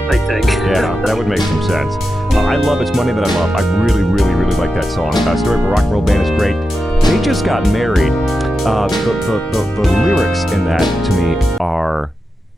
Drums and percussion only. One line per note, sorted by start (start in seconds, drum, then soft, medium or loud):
0.12 kick medium
0.12 closed hi-hat soft
0.42 kick medium
0.42 closed hi-hat medium
0.75 closed hi-hat soft
1.06 closed hi-hat soft
1.36 snare medium
1.36 closed hi-hat soft
1.68 closed hi-hat soft
2.00 closed hi-hat soft
2.31 kick medium
2.31 closed hi-hat medium
2.63 closed hi-hat soft
2.94 closed hi-hat soft
3.25 snare medium
3.25 closed hi-hat medium
3.57 closed hi-hat soft
3.88 kick medium
3.88 closed hi-hat medium
4.18 kick medium
4.18 closed hi-hat medium
4.51 closed hi-hat soft
4.82 closed hi-hat soft
5.12 snare medium
5.12 closed hi-hat soft
5.44 closed hi-hat soft
5.76 kick medium
5.76 closed hi-hat medium
6.07 kick medium
6.07 closed hi-hat medium
6.39 closed hi-hat soft
6.70 closed hi-hat soft
7.01 snare medium
7.01 closed hi-hat medium
7.33 closed hi-hat soft
7.65 kick medium
7.65 closed hi-hat medium
7.96 kick medium
7.96 closed hi-hat medium
8.27 closed hi-hat soft
8.58 closed hi-hat soft
8.89 snare medium
8.89 closed hi-hat soft
9.21 closed hi-hat soft
9.53 closed hi-hat medium
9.84 kick medium
9.84 closed hi-hat medium
10.17 closed hi-hat soft
10.47 closed hi-hat soft
10.79 snare medium
10.79 closed hi-hat soft
11.11 closed hi-hat soft
11.41 kick medium
11.41 closed hi-hat medium